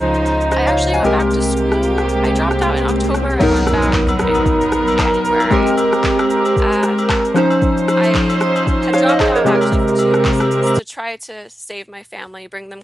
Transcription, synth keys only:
Already playing: F3 C#4 D#4 C5
0.52 C5 D#5
0.67 C#5 F5
0.93 F5 G#5
1.03 G#3 C4 G4 A#4
3.39 F#3 B3 D#4 A#4
5.50 G#3 C4 G4 A#4
7.34 F3 C#4 D#4 C5
8.94 C#5 F5
9.09 C5 D#5
9.20 G#4 C5
9.35 A#4 C#5
9.45 C3 G#3 C4 G4 G#4
9.55 A#4

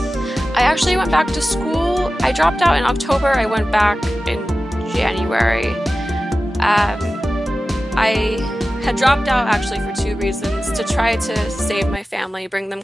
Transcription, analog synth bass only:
0.14 G1
0.37 G1
0.60 G1
0.82 G1
1.05 G1
1.28 G1
1.51 G1
1.74 G1
1.97 G1
2.20 G1
2.43 G1
2.65 G1
2.88 G1
3.11 A#1
3.34 A1
3.57 D2
3.80 D2
4.03 D2
4.26 D2
4.49 D2
4.72 D2
4.94 D2
5.17 D2
5.40 D2
5.63 D2
5.86 D2
6.09 D2
6.32 D2
6.55 D2
6.78 F2
7.01 E2
7.24 G1
7.46 G1
7.69 G1
7.92 G1
8.15 G1
8.38 G1
8.61 G1
8.84 G1
9.07 G1
9.30 G1
9.53 G1
9.75 G1
9.98 G1
10.21 G1
10.44 A#1
10.67 A1
10.90 D2
11.13 D2
11.36 D2
11.59 D2
11.82 D2

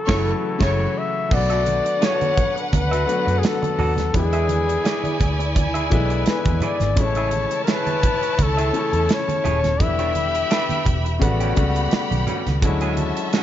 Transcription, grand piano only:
Already playing: C#3 E3 F#3 A3 E4 F#4
0.07 C#3 E3 F#3 A3 E4
0.59 C#3 E3 F#3 A3 E4
1.29 D3 F#3 A3 B3 F#4
3.06 D3 F#3 A3 B3 F#4
4.13 D3 E3 G#3 B3 E4
5.90 D3 E3 G#3 B3 E4
6.96 C#3 E3 G#3 A3 E4
8.73 C#3 E3 A3 C#4
9.79 D3 E3 G3 B3 E4
11.19 C#3 G3 A3 B3 F#4
11.55 C#3 G3 A3 B3 F#4
12.62 D3 F#3 G#3 C#4 E4

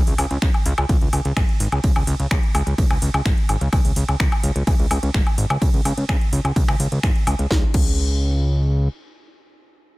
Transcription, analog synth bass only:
0.07 C#2
0.19 C#2
0.31 C#2
0.42 C#2
0.66 C#2
0.78 C#2
0.89 C#2
1.02 C#2
1.13 C#2
1.25 C#2
1.36 G#1
1.60 G#1
1.72 C#2
1.84 C#2
1.96 C#2
2.07 C#2
2.20 C#2
2.31 C#2
2.55 C#2
2.67 C#2
2.78 C#2
2.90 C#2
3.02 C#2
3.14 C#2
3.25 G#1
3.49 G#1
3.61 C#2
3.73 C#2
3.85 C#2
3.96 C#2
4.09 C#2
4.20 C#2
4.43 C#2
4.56 C#2
4.67 C#2
4.79 C#2
4.91 C#2
5.03 C#2
5.14 G#1
5.38 G#1
5.50 C#2
5.62 C#2
5.74 C#2
5.85 C#2
5.98 C#2
6.09 C#2
6.32 C#2
6.45 C#2
6.56 C#2
6.68 C#2
6.80 C#2
6.92 C#2
7.03 G#1
7.27 C#2
7.39 C#2
7.51 C#2
7.74 C#2

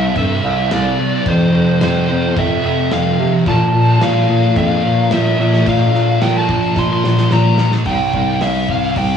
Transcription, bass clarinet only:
Already playing: C2
0.16 G2
0.43 C2
0.71 C2
1.26 F2
1.53 F2
1.81 F2
2.09 F2
2.36 F2
2.63 F2
2.91 F2
3.19 C3
3.46 A#2
3.74 A#2
4.00 A#2
4.29 A#2
4.57 F2
4.85 A#2
5.12 A#2
5.39 A#2
5.66 A#2
5.94 A#2
6.21 A#2
6.49 A#2
6.76 A#2
7.04 A#2
7.31 A#2
7.86 C2
8.14 C2
8.41 C2
8.69 C2
8.96 C2

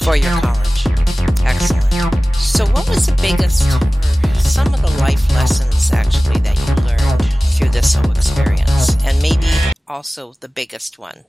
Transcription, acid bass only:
0.01 F2
0.22 F3
0.33 E3
0.43 F2
0.86 F2
0.97 E2
1.07 F3
1.18 F2
1.39 F2
1.49 F2
1.60 F3
1.70 F2
1.91 F3
2.03 E3
2.12 F2
2.55 F2
2.66 E2
2.76 F3
2.87 F2
3.08 F2
3.18 F2
3.29 F3
3.39 C#2
3.60 C#3
3.71 B2
3.81 C#2
4.24 C#2
4.35 B1
4.45 C#3
4.56 C#2
4.77 C#2
4.87 C#2
4.98 C#3
5.08 C#2
5.29 C#3
5.40 B2
5.50 C#2
5.93 C#2
6.04 B1
6.14 C#3
6.25 C#2
6.46 C#2
6.56 C#2
6.67 C#3
6.77 C#2
6.98 C#3
7.10 B2
7.20 C#2
7.62 C#2
7.73 B1
7.83 C#3
7.94 C#2
8.15 C#2
8.25 C#2
8.36 C#3
8.46 C#2
8.67 C#3
8.78 B2
8.89 C#2
9.31 C#2
9.42 B1
9.52 C#2
9.63 C#2

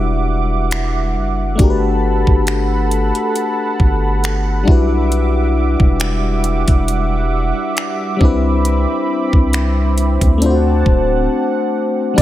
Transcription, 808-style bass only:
Already playing: E1
1.16 F#1
1.59 G1
2.27 G1
3.80 G1
4.68 B1
5.80 E1
6.68 E1
8.21 C2
9.33 C2
10.22 D2
10.86 D1
12.18 E1

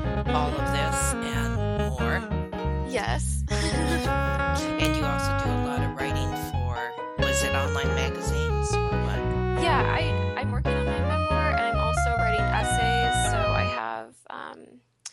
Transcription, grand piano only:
0.04 F3 C#4 G#4
0.25 F3 C#4 G#4
0.57 F3 C#4 G#4
0.80 F3 C#4 G#4
1.98 F#3 D#4 A#4
2.30 F#3 D#4 A#4
2.52 F#3 D#4 G#4
2.58 A#4
3.72 F3 C#4 G#4
4.03 F3 C#4 G#4
4.26 F3 C#4 G#4
5.45 D#3 B3 G#4
5.77 D#3 B3 G#4
5.99 D#3 B3 G#4
6.11 D#5
6.32 F#5
6.54 G#5
6.76 A#4 F#5 A#5
6.98 D#4 B4 B5
7.18 F3 G#3 C#4 G#4
7.40 F3 G#3 C#4 G#4
7.83 F3 G#3 C#4 G4
7.89 G#4
8.92 F#3 B3 D#4 B4
9.13 F#3 B3 D#4 B4
9.56 F#3 B3 D#4 B4
9.78 G#3 D#4 F#4 B4
10.65 G#3 C#4 F4 C#5
10.86 G#3 C#4 F4 C#5
11.30 G#3 C#4 D#4 C#5
11.36 F4
12.38 B3 D#4 F#4 D#5
12.59 B3 D#4 F#4 D#5
13.02 B3 D#4 F#4 D#5
13.24 B3 F#4 G#4 D#5

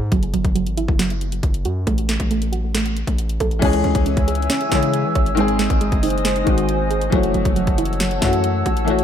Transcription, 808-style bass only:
Already playing: G#2
0.12 F#1
0.34 F#1
0.45 F#1
0.66 G#1
0.88 F#1
1.43 F#1
1.65 F#2
1.87 A1
2.20 A1
3.07 A1
3.40 A1
3.62 C#2
3.84 C#2
3.95 C#2
4.17 C#2
4.72 C#3
5.05 E3
5.15 G#1
5.70 G#1
5.92 F#1
6.47 G#1
7.12 F#1
7.34 F#1
7.45 F#1
7.67 F#1
8.22 F#2
8.66 A1

